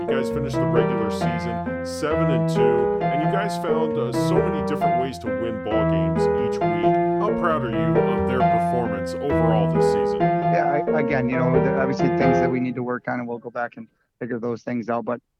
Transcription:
Already playing: upright bass A#1
0.08 grand piano A#3 A#4 C#5
0.31 upright bass C2
0.53 grand piano E3 E4 E5
0.76 upright bass E2, grand piano G3 G4 A#4
0.97 upright bass F2
1.21 grand piano F3 F4 F5
1.66 grand piano C4 C5
2.10 upright bass E2, grand piano E3 E4 E5
2.55 grand piano G#3 G#4 B4
2.78 upright bass A#1
3.00 grand piano F3 F4 F5
3.23 grand piano F3 F4 F5
3.68 grand piano A#3 A#4 C#5
3.90 upright bass C2
4.13 grand piano E3 E4 E5
4.36 upright bass E2, grand piano G3 G4 A#4
4.58 upright bass F2
4.81 grand piano F3 F4 F5
5.26 grand piano C4 C5
5.71 upright bass E2, grand piano E3 E4 E5
6.15 grand piano G#3 G#4 B4
6.38 upright bass A#1
6.61 grand piano F3 F4 F5
6.83 grand piano F3 F4 F5
7.27 grand piano A#3 A#4 C#5
7.50 upright bass C2
7.72 grand piano E3 E4 E5
7.95 upright bass E2, grand piano G3 G4 A#4
8.17 upright bass F2
8.40 grand piano F3 F4 F5
8.85 grand piano C4 C5
9.29 upright bass E2, grand piano E3 E4 E5
9.74 grand piano G#3 G#4 B4
9.97 upright bass A#1
10.20 grand piano F3 F4 F5
10.42 grand piano F3 F4 F5
10.87 grand piano A#3 A#4 C#5
11.09 upright bass C2
11.32 grand piano E3 E4 E5
11.54 upright bass E2, grand piano G3 G4 A#4
11.77 upright bass F2
11.99 grand piano F3 F4 F5
12.21 upright bass F1, grand piano F3 C4 F4 G#4 C5 F5

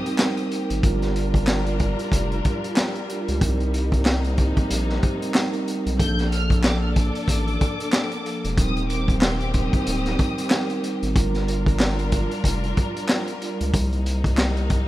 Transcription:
Already playing: string section D#3 A#3 C4 G4, violin section D#6
0.06 vibraphone G3 C4 D#4 A#4, closed hi-hat
0.18 vibraphone G3 C4 D#4 A#4, snare, clap
0.37 closed hi-hat
0.49 vibraphone G3 C4 D#4 A#4, closed hi-hat
0.70 sub bass G#1, closed hi-hat
0.82 sub bass G1, vibraphone G3 D4 F4 A#4, string section G3 D4 F4 A#4, kick, closed hi-hat
1.02 snare, closed hi-hat
1.16 closed hi-hat
1.34 kick, closed hi-hat
1.47 snare, clap
1.67 closed hi-hat
1.80 kick, closed hi-hat
1.99 closed hi-hat
2.12 sub bass F1, kick, closed hi-hat
2.32 closed hi-hat
2.45 kick, closed hi-hat
2.64 closed hi-hat
2.76 snare, clap
2.95 closed hi-hat
3.09 vibraphone G3 D4 F4 A#4, closed hi-hat
3.28 sub bass C#2, closed hi-hat
3.40 sub bass C2, string section C3 A#3 D#4, vibraphone G3 C4 D#4 A#4, kick, closed hi-hat
3.60 closed hi-hat
3.74 closed hi-hat
3.92 kick, closed hi-hat
4.05 snare, clap
4.24 closed hi-hat
4.37 vibraphone G3 C4 D#4 A#4, kick, closed hi-hat
4.57 kick, closed hi-hat
4.71 sub bass A#1, closed hi-hat
4.90 snare
5.03 kick, closed hi-hat
5.21 vibraphone G3 C4 D#4 A#4, closed hi-hat
5.34 vibraphone G3 C4 D#4 A#4, snare, clap
5.53 closed hi-hat
5.66 vibraphone G3 C4 D#4 A#4, closed hi-hat
5.86 sub bass B1, closed hi-hat
5.96 sub bass A#1, vibraphone F3 A#3 D4 A4, string section A#3 D4 A4, violin section G6, kick, closed hi-hat
6.19 snare, closed hi-hat
6.31 violin section F6, closed hi-hat
6.50 kick, closed hi-hat
6.64 violin section D6, snare, clap
6.82 violin section F6
6.96 violin section D6, kick, closed hi-hat
7.15 closed hi-hat
7.28 sub bass A1, kick, closed hi-hat
7.48 closed hi-hat
7.61 kick, closed hi-hat
7.80 closed hi-hat
7.92 snare, clap
8.12 closed hi-hat
8.24 vibraphone F3 A#3 D4 A4, closed hi-hat
8.44 sub bass E1, closed hi-hat
8.55 sub bass D#1, string section D#3 C4 G4, vibraphone G3 C4 D#4 A#4, violin section D#6, kick, closed hi-hat
8.77 closed hi-hat
8.90 violin section D6, closed hi-hat
9.08 kick, closed hi-hat
9.21 violin section C6, snare, clap
9.40 violin section D6, closed hi-hat
9.53 vibraphone G3 C4 D#4 A#4, violin section D#6, kick, closed hi-hat
9.73 kick, closed hi-hat
9.87 sub bass D1, closed hi-hat
10.06 snare, closed hi-hat
10.19 kick, closed hi-hat
10.38 vibraphone G3 C4 D#4 A#4, closed hi-hat
10.50 vibraphone G3 C4 D#4 A#4, snare, clap
10.70 closed hi-hat
10.81 vibraphone G3 C4 D#4 A#4, closed hi-hat
11.03 sub bass G#1, closed hi-hat
11.15 sub bass G1, vibraphone G3 D4 F4 A#4, string section G3 D4 F4 A#4, kick, closed hi-hat
11.34 snare, closed hi-hat
11.48 closed hi-hat
11.66 kick, closed hi-hat
11.80 snare, clap
11.99 closed hi-hat
12.12 kick, closed hi-hat
12.31 closed hi-hat
12.44 sub bass F1, kick, closed hi-hat
12.64 closed hi-hat
12.77 kick, closed hi-hat
12.97 closed hi-hat
13.09 snare, clap
13.28 closed hi-hat
13.41 vibraphone G3 D4 F4 A#4, closed hi-hat
13.61 sub bass C#2, closed hi-hat
13.74 sub bass C2, string section C3 A#3 D#4, kick, closed hi-hat
13.93 closed hi-hat
14.06 closed hi-hat
14.24 kick, closed hi-hat
14.37 snare, clap
14.57 closed hi-hat
14.70 kick, closed hi-hat

